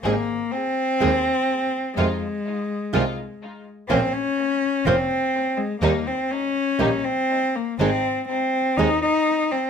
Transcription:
<<
  \new Staff \with { instrumentName = "Cello" } { \time 4/4 \key aes \major \tempo 4 = 124 bes4 c'2. | aes2.~ aes8 r8 | c'8 des'4. c'4. aes8 | bes8 c'8 des'4. c'4 bes8 |
c'4 c'4 ees'8 ees'4 c'8 | }
  \new Staff \with { instrumentName = "String section" } { \time 4/4 \key aes \major <bes c' aes'>8 r4. <bes c' aes'>8 r4. | <aes ees' f'>8 r4. <aes ees' f'>8 r4. | <bes c' des'>8 r4. <bes c' des'>8 r4. | <g bes ees'>8 r4. <g bes ees'>8 r4. |
<aes c' ees'>8 r4. <aes c' ees'>8 r4. | }
  \new Staff \with { instrumentName = "Nylon-string guitar" } { \time 4/4 \key aes \major <ees aes c' aes'>8 r4. <ees aes c' aes'>8 r4. | <c ees aes c' f'>8 r4. <c ees aes c' f'>8 r4. | <f bes des' f' c''>8 r4. <f bes des' f' c''>8 r4. | <ees g bes ees' g'>8 r4. <ees g bes ees' g'>8 r4. |
<ees aes c' ees' aes'>8 r4. <ees aes c' ees' aes'>8 r4. | }
  \new Staff \with { instrumentName = "Double bass" } { \clef bass \time 4/4 \key aes \major aes,,8 r4. ees,8 r4. | f,8 r4. c,8 r4. | bes,,8 r4. f,,8 r4. | ees,8 r4. bes,,8 r4. |
aes,,8 r4. ees,8 r4. | }
>>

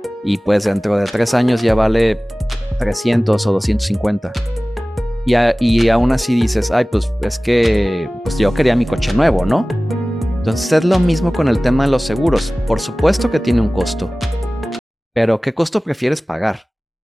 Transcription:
<<
  \new Staff \with { instrumentName = "Grand piano" } { \time 4/4 \key ees \minor \tempo 4 = 146 bes'4 d''8 ees''8. d''8 bes'16 aes'8 f'8 | bes'4 des''8 ees''8. des''8 bes'16 aes'8 ges'8 | bes'4 des''8 ees''8. des''8 ces''16 bes'8 aes'8 | bes'4 des''8 ees''8. des''8 bes'16 aes'8 ges'8 |
bes'4 d''8 ees''8. d''8 bes'16 aes'8 f'8 | bes'4 des''8 ees''8. des''8 bes'16 aes'8 ges'8 | bes'4 des''8 ees''8. des''8 ces''16 bes'8 aes'8 | bes'4 des''8 ees''8. des''8 bes'16 aes'8 ges'8 |
bes'4 d''8 ees''8. d''8 bes'16 aes'8 f'8 | }
  \new Staff \with { instrumentName = "Synth keys" } { \time 4/4 \key ees \minor r1 | r1 | r1 | r1 |
r1 | <ees des' ges'>4~ <ees des' ges'>16 r16 <ees des' f'>4.~ <ees des' f'>16 r8. | <bes ces' aes'>8. <bes ces' aes'>8. <bes ces' ges'>4 <bes ces' aes'>4~ <bes ces' aes'>16 r16 | <ees des' ges'>4~ <ees des' ges'>16 r16 <ees des' ges'>4.~ <ees des' ges'>16 r8. |
<bes aes' d''>8. <bes aes' d''>8. <bes aes' f''>4 <bes aes' f''>4~ <bes aes' f''>16 r16 | }
  \new Staff \with { instrumentName = "Ambient pad" } { \time 4/4 \key ees \minor r1 | r1 | r1 | r1 |
r1 | <ees ges bes des'>1 | <aes ees' aes' bes'>1 | <ees bes des' ges'>1 |
<d aes bes>1 | }
  \new Staff \with { instrumentName = "808-style bass" } { \clef bass \time 4/4 \key ees \minor r1 | ees,,4.~ ees,,16 ees,,8. ees,,8 r8 aes,8~ | aes,8. ces,8 ces16 ces,16 r8. aes,,4 ees,8 | ees,,4.~ ees,,16 ees,,8. ees,,8 r8 bes,,8~ |
bes,,16 r8 bes,,4.~ bes,,16 bes,,8 r4 | ees,,4.~ ees,,16 ees,,8. ees,,8 r8 aes,8~ | aes,8. ces,8 ces16 ces,16 r8. aes,,4 ees,8 | ees,,4.~ ees,,16 ees,,8. ees,,8 r8 bes,,8~ |
bes,,16 r8 bes,,4.~ bes,,16 bes,,8. ces,16 r8 | }
  \new DrumStaff \with { instrumentName = "Drums" } \drummode { \time 4/4 hh8. hh16 r8 <hh ss>16 hh16 r8 hc16 hh16 hh8 <hh ss>16 hc16 | hh8. hh16 r8 hh16 hh16 hc8. hh16 hh8 <hh ss>8 | hh8. hh16 r8 hh16 hh16 r8 hc16 hh16 hh8 <hh ss>8 | hh8. hh16 r8 hh16 hh16 hc8. hh16 hh8 <hh ss>8 |
hh8. hh16 r8 <hh ss>16 hh16 r8 hc16 hh16 r4 | <cymc hh>8. hh16 r8 hh16 hh16 hc8. hh16 hh8 <hh ss>8 | hh8. hh16 r8 hh16 hh16 r8 hc16 hh16 hh8 <hh ss>8 | hh8. hh16 r8 hh16 hh16 hc8. hh16 hh8 <hh ss>8 |
hh8. hh16 r8 <hh ss>16 hh16 r8 hc16 hh16 hh8 <hh ss>16 hc16 | }
>>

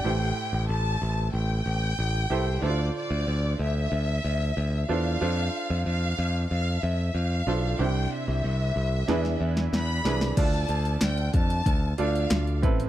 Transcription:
<<
  \new Staff \with { instrumentName = "Violin section" } { \time 4/4 \key d \dorian \tempo 4 = 93 g''4 a''4 g''2 | d''8 d''4 e''2 f''8~ | f''4 f''4 f''8 e''8 f''4 | g''8 e''2~ e''8 b''4 |
a''4 g''8 a''4 f''4 r8 | }
  \new Staff \with { instrumentName = "Upright piano" } { \time 4/4 \key d \dorian <e' g' a' c''>4.~ <e' g' a' c''>16 r4. r16 <e' g' a' c''>8 | <d' e' f' a' c''>4.~ <d' e' f' a' c''>16 r4. r16 <d' f' a' c''>8 | <d' f' a' c''>4.~ <d' f' a' c''>16 r4. r16 <d' f' a' c''>8 | <d' e' g' c''>4.~ <d' e' g' c''>16 r16 <d' e' gis' b'>4. <d' e' gis' b'>8 |
<d' f' a' d''>4.~ <d' f' a' d''>16 r8. <d' f' a' d''>4 <c' e' a' b'>8 | }
  \new Staff \with { instrumentName = "Upright piano" } { \clef bass \time 4/4 \key d \dorian a,4. r2 r8 | d4. r2 r8 | r1 | c4. r8 e4. r8 |
d4. r2 a,8 | }
  \new Staff \with { instrumentName = "Picked electric bass" } { \clef bass \time 4/4 \key d \dorian a,,8 r16 a,,16 a,,8 a,,8 a,,8 a,,8 a,,8 c,8 | d,8 r16 d,16 d,8 d,8 d,8 d,8 d,8 e,8 | f,8 r16 f,16 f,8 f,8 f,8 f,8 f,8 b,,8 | c,8 r16 c,16 c,8 c,8 e,8 e,8 e,8 c,8 |
d,8 d,8 d,8 f,8 d,8 d,8 d,8 a,,8 | }
  \new DrumStaff \with { instrumentName = "Drums" } \drummode { \time 4/4 r4 r4 r4 r4 | r4 r4 r4 r4 | r4 r4 r4 r4 | r4 r4 sn16 sn8 sn16 sn8 sn16 sn16 |
<cymc hh bd>16 hh16 hh16 hh16 <hc hh sn>16 hh16 <hh bd>16 hh16 <hh bd>8 hh16 hh16 <hc hh sn>16 hh16 <hh bd>16 hh16 | }
>>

